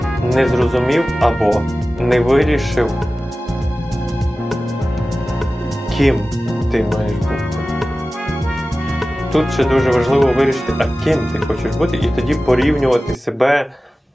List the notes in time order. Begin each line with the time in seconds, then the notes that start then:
Already playing: C#3 F#3 F5
0.00 D#2 F#3 A#3 C#4 F4 G#4, kick, cabasa
0.17 mid tom, muted conga, low conga
0.31 A#4, high conga, cabasa
0.46 D#2 F#3 A#3 C#4 F4, muted conga, low conga, cabasa
0.61 A#4, kick, cross-stick, cabasa
0.91 muted conga, cabasa
1.06 D#2 F#3 A#3 C#4 F4, cabasa
1.21 kick, muted conga, cabasa
1.38 mid tom
1.50 D#2 F#3 A#3 C#4 F4, high conga, low conga, cabasa
1.68 muted conga, high conga, cabasa
1.81 kick, cabasa
1.97 A#1 F#3 A#3 C#4 F4, muted conga
2.12 cross-stick, high conga, cabasa
2.29 cabasa
2.40 A#1 G#3 C4 C#4 F4 C5 G#5, kick, muted conga, cabasa
2.58 mid tom
2.71 muted conga, cabasa
2.86 A#1 G#3 C4 C#4 F4, cabasa
3.02 kick, cross-stick, cabasa
3.18 muted conga
3.32 cabasa
3.46 A#1 G#3 C4 C#4 F4, muted conga, cabasa
3.62 kick, cabasa
3.78 high conga
3.90 A#1 G#3 C4 C#4 F4, muted conga, low conga, cabasa
4.08 low conga, cabasa
4.21 kick, muted conga, cabasa
4.36 A#2 G#3 C4 C#4 F4
4.51 cross-stick, high conga, cabasa
4.68 muted conga, cabasa
4.79 A#1 G#3 C4 C#4 F4 A#5, kick, cabasa
4.98 mid tom, muted conga, low conga
5.12 high conga, cabasa
5.26 A#1 G#3 C4 C#4 F4, low conga, cabasa
5.41 kick, cross-stick, muted conga, cabasa
5.71 mid tom, muted conga, cabasa
5.86 A#1 G#3 C4 C#4 F4, cabasa
6.01 kick, cabasa
6.18 mid tom, muted conga
6.31 A#2, high conga, low conga, cabasa
6.46 G#3 C4 C#4 F4, muted conga, high conga, cabasa
6.61 kick, cabasa
6.76 A#1 G#3 C4 C#4 F4
6.92 cross-stick, muted conga, high conga, cabasa
7.09 cabasa
7.20 D#2 F#3 A#3 C#4 D#4 F4 F5 C#6, kick, cabasa
7.38 mid tom, cabasa
7.52 F#4, muted conga, cabasa
7.66 D#2 F#3 A#3 C#4 F5, cabasa
7.81 kick, cross-stick, muted conga, cabasa
7.99 cabasa
8.12 G#4, cabasa
8.26 D#2 F#3 A#3 C#4 F4, muted conga, cabasa
8.41 A#4, kick, cabasa
8.58 muted conga, cabasa
8.69 D#2 F#3 A#3 C#4 F#4, high conga, low conga, cabasa
8.74 F5
8.88 low conga, cabasa
9.01 kick, cross-stick, muted conga, cabasa
9.16 A#1 F#3 A#3 C#4 F4, cabasa
9.31 G#4, muted conga, high conga, cabasa
9.49 cabasa
9.60 D#2 F#3 A#3 C#4 F4 A#4 D#6, kick, cabasa
9.78 mid tom, muted conga, low conga, cabasa
9.92 cabasa
10.06 D#2 F#3 A#3 C#4 F4, muted conga, low conga, cabasa
10.22 G#4, kick, cross-stick, cabasa
10.39 cabasa
10.52 F#4, muted conga, cabasa
10.66 D#2 F#3 A#3 C#4 F4, cabasa
10.76 F#4
10.82 F4, kick, muted conga, cabasa
10.99 mid tom, cabasa
11.10 D#2 F#3 A#3 C#4 F4, high conga, low conga, cabasa
11.29 muted conga, cabasa
11.41 kick, cross-stick, cabasa
11.56 A#1 F#3 A#3 C#4 F4, muted conga, cabasa
11.71 high conga, cabasa
11.89 cabasa
12.00 A#1 G#3 C4 C#4 F4 G#4 C6, kick, muted conga, cabasa
12.19 mid tom, cabasa
12.32 muted conga, cabasa
12.46 A#1 G#3 C4 C#4 F4, cabasa
12.61 kick, cross-stick, cabasa
12.78 muted conga, cabasa
12.92 cabasa
13.07 A#1 G#3 C4 C#4 F4, muted conga, cabasa